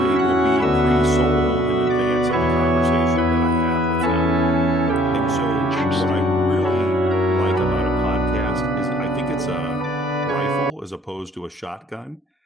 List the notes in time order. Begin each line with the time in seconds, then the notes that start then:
Already playing: C#4 E4 F#4 E5
0.19 F#5
0.62 D2 D3 B3 F#4 E5
1.47 B2
1.90 D5
2.33 E2 E3 B3 E4 C#5
3.17 E2 B4
4.03 E2 E3 C#4 E4 A4
4.89 C#3 G4
5.76 F#2 F#3 D4 F#4
6.65 F#2 F#3 C#4 E4
7.11 A#4
7.57 B1 B2 B3 D4 B4
8.49 C#3
9.39 D3
9.84 D5
10.29 C#3 C#5